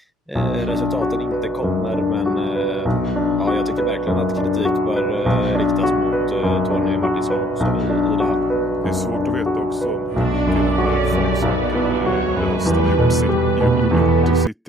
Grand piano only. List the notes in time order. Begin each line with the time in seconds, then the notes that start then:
0.35 B1
0.68 D4
1.01 F#4
1.32 B4
1.63 F#2
1.93 D4
2.26 F#4
2.55 B4
2.85 B1
3.16 D4
3.47 F#4
3.78 B4
4.07 F#2
4.37 D4
4.65 F#4
4.96 B4
5.26 B1
5.55 D4
5.83 F#4
6.13 B4
6.43 F#2
6.71 D4
7.03 F#4
7.30 B4
7.60 B1
7.89 D4
8.20 F#4
8.50 B4
8.84 F#2
9.14 D4
9.46 F#4
9.81 B4
10.16 B1
10.47 F#2
10.78 F#4
11.11 F#2
11.42 B1
11.75 B3
12.06 F#4
12.37 F#2
12.66 E2
12.98 B2
13.29 G4
13.60 B2
13.91 E2
14.23 B3